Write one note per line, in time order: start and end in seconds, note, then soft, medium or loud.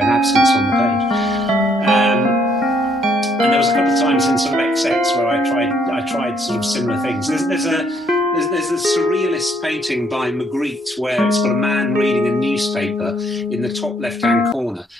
0.00 0.29 C#4 medium
0.00 1.82 C5 soft
0.00 0.34 G#5 medium
0.35 0.66 C4 medium
0.35 1.44 G5 loud
0.72 1.02 A#3 medium
1.11 1.40 G#3 medium
1.49 1.78 G3 medium
1.49 1.84 E5 medium
1.87 2.16 G#3 medium
1.87 3.34 C5 soft
1.87 2.96 G#5 medium
2.25 2.55 A#3 medium
2.62 2.92 C4 medium
3.03 3.32 G#3 medium
3.03 3.37 G5 medium
3.39 3.69 A#3 medium
3.39 4.11 A#4 soft
3.39 4.50 F5 medium
3.75 4.06 C#4 medium
4.13 4.45 C4 medium
4.13 4.88 A#4 soft
4.53 4.85 E4 soft
4.53 4.91 E5 medium
4.91 5.24 F4 medium
4.91 8.06 C5 soft
4.91 7.66 F5 medium
5.31 5.63 C#4 medium
5.71 6.03 C4 soft
6.11 6.43 A#3 soft
6.50 6.82 G#3 soft
6.88 7.21 C4 medium
7.29 7.61 C#4 soft
7.71 8.02 D#4 soft
8.09 11.13 F4 medium
8.85 11.17 G#4 medium
11.18 14.20 G#3 medium
11.95 14.24 G#4 medium
14.23 14.52 A#3 medium